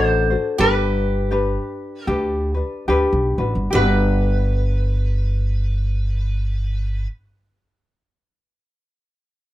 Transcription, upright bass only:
0.00 0.35 A1 loud
0.59 1.56 G1 medium
2.07 2.60 D2 loud
2.88 3.04 D2 medium
3.13 3.35 B1 medium
3.38 3.53 A1 medium
3.55 3.71 G1 medium
3.73 7.05 G1 loud

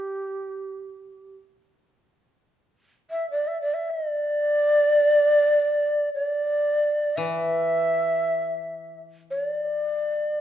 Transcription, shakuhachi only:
0.00 1.36 G4 medium
3.11 3.30 E5 medium
3.31 3.49 D5 medium
3.48 3.61 E5 medium
3.61 3.75 D5 medium
3.74 3.92 E5 medium
3.90 4.08 D#5 medium
4.08 6.14 D5 medium
6.14 7.18 D5 medium
7.16 8.99 E5 loud
9.31 9.47 C#5 medium
9.47 10.41 D5 medium

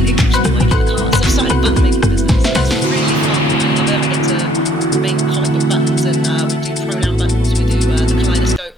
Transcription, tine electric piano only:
0.00 1.24 B3 medium
0.00 0.72 C4 medium
0.00 0.72 E4 medium
0.00 1.26 F#4 loud
0.00 0.71 B4 medium
0.71 1.15 C4 medium
0.71 1.16 E4 medium
0.71 1.16 A4 medium
0.71 1.15 B4 medium
1.24 2.09 B3 medium
1.24 2.09 C4 medium
1.24 2.10 E4 medium
1.24 2.10 F#4 medium
2.19 2.29 B4 medium
2.30 2.44 C5 medium
2.45 2.55 E5 medium
2.56 2.70 F#5 medium
2.71 2.96 A5 medium
2.81 4.88 D3 medium
2.81 4.88 A3 medium
2.81 4.89 C4 medium
2.81 4.89 E4 medium
2.81 4.90 F#4 medium
4.92 6.99 D3 medium
4.92 6.99 A3 medium
4.92 6.99 C4 medium
4.92 7.00 E4 medium
4.92 7.00 F#4 medium
7.02 8.56 B3 medium
7.02 8.56 C4 medium
7.02 8.56 E4 medium
7.02 8.56 F#4 medium

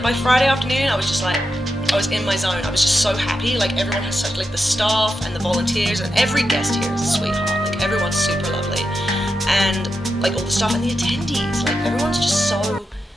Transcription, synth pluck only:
5.40 5.52 G3 medium
5.54 5.71 A#3 loud
5.86 6.03 F3 loud
6.05 6.17 F3 medium
6.18 6.35 G3 medium
6.37 6.49 A#3 medium
6.50 6.67 D4 medium
6.69 6.81 A#3 loud
6.83 7.01 A#3 loud
7.01 7.14 D3 medium
7.15 7.46 G3 medium
7.47 8.10 G3 medium
8.31 8.43 D3 medium
9.08 9.26 G3 medium
9.27 9.58 G3 medium
9.60 10.04 G3 loud
10.05 10.23 A#3 medium
10.24 10.38 G4 medium
10.56 10.68 G3 medium
10.70 10.88 A#3 loud
11.02 11.20 F3 medium
11.21 11.34 F3 medium
11.34 11.51 G3 medium
11.53 11.65 A#3 medium
11.67 11.83 D4 medium
11.85 11.97 A#3 medium
11.99 12.17 A#3 medium
12.18 12.30 D3 medium
12.31 12.62 G3 medium
12.63 12.78 G3 medium

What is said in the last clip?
By Friday afternoon, I was just like, I was in my zone. I was just so happy. Like everyone has such like the staff and the volunteers and every guest here is a sweetheart. Like everyone's super lovely, and like all the staff and the attendees. Like everyone's just so.